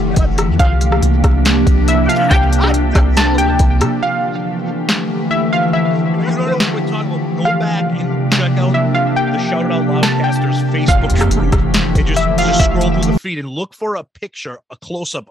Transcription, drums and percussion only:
0.16 kick, closed hi-hat
0.38 cross-stick, closed hi-hat
0.59 kick, closed hi-hat
0.81 closed hi-hat
0.92 cross-stick
1.03 closed hi-hat
1.24 kick, cross-stick, closed hi-hat
1.45 snare, closed hi-hat
1.67 kick, closed hi-hat
1.88 closed hi-hat
2.09 closed hi-hat
2.31 kick, closed hi-hat
2.53 closed hi-hat
2.64 cross-stick
2.74 closed hi-hat
2.95 kick, cross-stick, closed hi-hat
3.17 snare, closed hi-hat
3.38 closed hi-hat
3.59 kick, closed hi-hat
3.81 cross-stick, closed hi-hat
4.89 snare
6.60 snare
8.32 snare
10.03 snare
10.88 kick, closed hi-hat
11.10 closed hi-hat
11.21 cross-stick
11.31 closed hi-hat
11.52 kick, cross-stick, closed hi-hat
11.74 snare, closed hi-hat
11.95 kick, closed hi-hat
12.16 closed hi-hat
12.38 closed hi-hat
12.60 kick, closed hi-hat
12.81 closed hi-hat
13.03 closed hi-hat

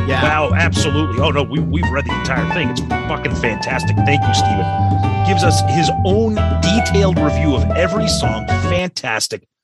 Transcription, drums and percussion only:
0.10 high conga
0.23 high conga
0.64 high conga
0.77 low conga
1.18 high conga, low conga
1.57 high conga
1.84 low conga
2.24 high conga
2.37 high conga
2.78 high conga
2.91 low conga
3.31 high conga, low conga
3.71 high conga
3.97 low conga
4.38 high conga
4.50 high conga
4.91 high conga
5.04 low conga
5.44 high conga, low conga
5.83 high conga
6.10 low conga
6.50 high conga
6.63 high conga
7.04 high conga
7.17 low conga
7.57 high conga, low conga
7.96 high conga
8.23 low conga
8.64 high conga

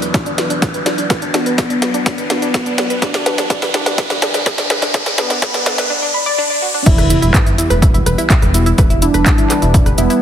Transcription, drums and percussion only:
0.02 closed hi-hat
0.14 kick, snare, closed hi-hat
0.26 closed hi-hat
0.38 snare, closed hi-hat
0.50 closed hi-hat
0.62 kick, snare, closed hi-hat
0.74 closed hi-hat
0.86 snare, closed hi-hat
0.98 closed hi-hat
1.10 kick, snare, closed hi-hat
1.22 closed hi-hat
1.34 snare, closed hi-hat
1.46 closed hi-hat
1.58 kick, snare, closed hi-hat
1.70 closed hi-hat
1.82 snare, closed hi-hat
1.94 closed hi-hat
2.06 kick, snare, closed hi-hat
2.18 closed hi-hat
2.30 snare, closed hi-hat
2.42 closed hi-hat
2.54 kick, snare, closed hi-hat
2.66 closed hi-hat
2.78 snare, closed hi-hat
2.90 closed hi-hat
3.02 kick, snare, closed hi-hat
3.14 snare, closed hi-hat
3.26 snare, closed hi-hat
3.38 snare, closed hi-hat
3.50 kick, snare, closed hi-hat
3.62 snare, closed hi-hat
3.74 snare, closed hi-hat
3.86 snare, closed hi-hat
3.98 kick, snare, closed hi-hat
4.10 snare, closed hi-hat
4.22 snare, closed hi-hat
4.34 snare, closed hi-hat
4.46 kick, snare, closed hi-hat
4.58 snare, closed hi-hat
4.70 snare, closed hi-hat
4.82 snare, closed hi-hat
4.94 kick, snare, closed hi-hat
5.06 snare, closed hi-hat
5.18 snare, closed hi-hat
5.30 snare, closed hi-hat
5.42 kick, snare, closed hi-hat
5.54 snare, closed hi-hat
5.66 snare, closed hi-hat
5.78 snare, closed hi-hat
6.86 kick, closed hi-hat, crash, cabasa
6.98 cross-stick, closed hi-hat, cabasa
7.10 closed hi-hat, cabasa
7.22 closed hi-hat, cabasa
7.34 kick, cross-stick, clap, closed hi-hat, cabasa
7.46 closed hi-hat, cabasa
7.58 closed hi-hat, cabasa
7.70 cross-stick, closed hi-hat, cabasa
7.82 kick, closed hi-hat, cabasa
7.94 closed hi-hat, cabasa
8.06 cross-stick, closed hi-hat, cabasa
8.18 closed hi-hat, cabasa
8.30 kick, clap, closed hi-hat, cabasa
8.42 cross-stick, closed hi-hat, cabasa
8.54 closed hi-hat, cabasa
8.66 closed hi-hat, cabasa
8.78 kick, cross-stick, closed hi-hat, cabasa
8.90 closed hi-hat, cabasa
9.02 closed hi-hat, cabasa
9.14 cross-stick, closed hi-hat, cabasa
9.26 kick, clap, closed hi-hat, cabasa
9.38 closed hi-hat, cabasa
9.50 cross-stick, clap, closed hi-hat, cabasa
9.62 closed hi-hat, cabasa
9.74 kick, closed hi-hat, cabasa
9.86 cross-stick, closed hi-hat, cabasa
9.98 closed hi-hat, cabasa
10.10 closed hi-hat, cabasa

